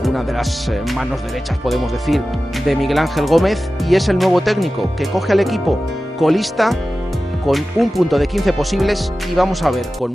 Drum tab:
HH |x---x---x---x---x---x---x---xxxx|x---x---x---x---x---x-----------|x---x---x---x---x---x---x---xxxx|
CP |--------x---------------x-------|--------x-----------------------|--------x---------------x-------|
BD |o---o-o-------o-----o-o---------|o---o-o-------o-------o---------|o---o-o-------o-----o-o---------|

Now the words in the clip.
una de las manos derechas, podemos decir, de Miguel Ángel Gómez, y es el nuevo técnico que coge al equipo colista con un punto de 15 posibles y vamos a ver con